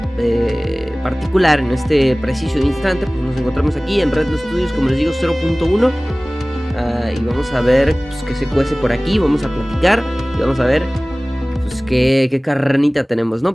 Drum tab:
T2 |---o----o----o--|-o----o----o----|o----o----o----o|----o----o----o-|
BD |o---o---o---o---|o---o---o---o---|o---o---o---o---|o---o---o---o---|

T2 |---o----o----o--|
BD |o---o---o---o---|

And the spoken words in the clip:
eh, particular, en este preciso instante, pues nos encontramos aquí en Red Studios, como les digo, 0.1. Ah, y vamos a ver pues, qué se cuece por aquí, vamos a platicar y vamos a ver pues qué, qué carnita tenemos, ¿no?